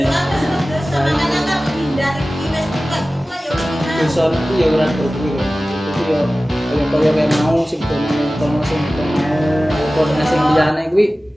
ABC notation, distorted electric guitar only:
X:1
M:4/4
L:1/8
Q:1/4=112
K:F#m
V:1 name="Distorted electric guitar" clef=bass
[F,,C,F,] [E,,B,,E,] [F,,C,] [F,,C,] [D,A,D]3 [F,,C,] | [F,,C,F,] [G,,^D,G,] [E,,B,,E,] [F,,C,] z [E,B,E]2 [F,,C,] | [B,,F,B,] [A,,E,A,] [B,,F,] [B,,F,] [=G,D=G]3 [B,,F,] | [B,,F,B,] [C,G,C] [A,,E,A,] [B,,F,] z [A,EA]2 [B,,F,] |
[F,,C,F,] [E,,B,,E,] [F,,C,] [F,,C,] [D,A,D]3 [F,,C,] |]